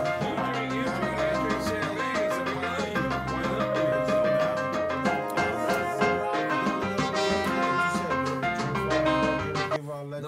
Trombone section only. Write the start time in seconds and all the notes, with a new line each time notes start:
0.54 C4
0.86 F4
1.03 D#4
1.18 F4
1.34 D#4
5.21 D#4
5.36 F4
5.54 D#4
5.70 F4
5.93 D#4
6.01 F4